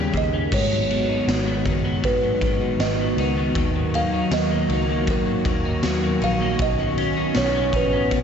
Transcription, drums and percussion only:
0.14 kick, closed hi-hat
0.52 kick, crash
0.91 ride
1.28 snare, ride, tambourine
1.66 kick, ride
2.04 kick, ride
2.41 kick, ride
2.80 snare, ride, tambourine
3.18 ride
3.55 kick, ride
3.94 ride
4.31 snare, ride, tambourine
4.70 ride
5.07 kick, ride
5.45 kick, ride
5.83 snare, ride, tambourine
6.22 ride
6.59 kick, ride
6.98 ride
7.35 snare, ride, tambourine
7.73 kick, ride
8.11 kick, ride

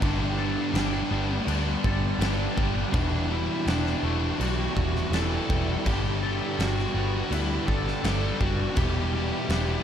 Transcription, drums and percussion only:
0.02 kick, crash
0.75 snare, crash
1.48 crash
1.84 kick
2.21 snare, crash
2.58 kick
2.94 kick, crash
3.68 snare, crash
3.86 snare
4.41 crash
4.77 kick
4.96 snare
5.13 snare, crash
5.50 kick
5.86 kick, crash
6.60 snare, crash
6.79 snare
7.32 crash
7.68 kick
7.88 snare
8.04 snare, crash
8.41 kick
8.76 kick, crash
9.50 snare, crash

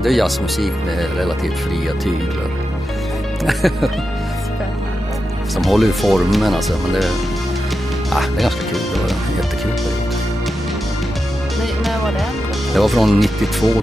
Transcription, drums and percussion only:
5.64 kick, open hi-hat
5.98 open hi-hat
6.33 snare, open hi-hat
6.67 kick, open hi-hat
7.02 open hi-hat
7.23 snare
7.36 open hi-hat
7.56 closed hi-hat
7.71 snare, open hi-hat
7.92 snare
8.05 open hi-hat
8.40 kick, open hi-hat
8.61 snare
8.74 open hi-hat
8.95 snare
9.08 snare, open hi-hat
9.43 kick, open hi-hat
9.78 open hi-hat
10.12 open hi-hat
10.46 snare, open hi-hat
10.68 snare
10.81 open hi-hat
11.02 snare
11.15 kick, open hi-hat
11.50 open hi-hat
11.84 snare, open hi-hat
12.19 kick, open hi-hat
12.53 open hi-hat
12.75 snare
12.88 open hi-hat
13.08 closed hi-hat
13.22 snare, open hi-hat
13.44 snare
13.57 open hi-hat

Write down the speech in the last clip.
det är jazzmusik med relativt fria tyglar. Okej. Spännande. Som håller ju formen alltså, men det, ja, det är ganska kul. Det var en jättekul period. När, när var den? Det var från 92